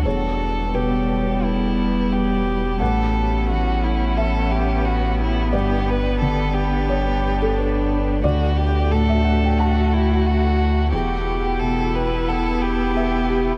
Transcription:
<<
  \new Staff \with { instrumentName = "Felt piano" } { \time 4/4 \key e \dorian \tempo 4 = 88 cis''4 b'2 r4 | fis''2 e''2 | d''2 cis''8. a'16 b'4 | d''4~ d''16 e''16 fis''16 g''16 a''2 |
g''2 fis''4 e''8 g'8 | }
  \new Staff \with { instrumentName = "Felt piano" } { \clef bass \time 4/4 \key e \dorian e,4 b,2. | a,4 e2. | g,4 d2. | d,4 a,2. |
e,4 b,2. | }
  \new Staff \with { instrumentName = "Violin" } { \time 4/4 \key e \dorian a'4 g'4 e'4 g'4 | a'4 fis'8 e'8 a'8 g'8 fis'8 e'8 | g'8 b'8 a'8 g'4. d'4 | fis'8 g'8 a'4 fis'8 e'8 fis'4 |
g'4 a'8 b'8 a'8 g'4. | }
  \new Staff \with { instrumentName = "Viola" } { \time 4/4 \key e \dorian b1 | cis'1 | d'1 | fis'1 |
e'1 | }
  \new Staff \with { instrumentName = "Cello" } { \time 4/4 \key e \dorian g1 | b1~ | b1 | a1 |
b1 | }
  \new Staff \with { instrumentName = "Sub bass" } { \clef bass \time 4/4 \key e \dorian e,,1 | a,,1 | g,,1 | d,1 |
e,,1 | }
>>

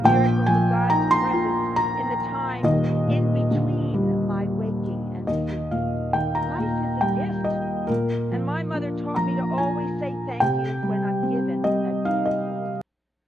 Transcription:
<<
  \new Staff \with { instrumentName = "Felt piano" } { \time 3/4 \key ees \major \tempo 4 = 70 g''8 aes''8 bes''16 c'''8. bes''4 | ees''4 r2 | ees''8 f''8 g''16 bes''8. g''8 ees''8 | bes'4. bes''8 aes''4 |
g''4. ees''8 f''16 ees''8. | }
  \new Staff \with { instrumentName = "Felt piano" } { \clef bass \time 3/4 \key ees \major <bes,, bes,>8 f8 ees'8 f'4. | <ees,, ees,>8 bes,8 d8 g4. | ees,8 bes,8 ees8 bes,8 g4 | bes,8 f8 d'8 f8 f'4 |
c8 g8 c'8 g8 ees'4 | }
>>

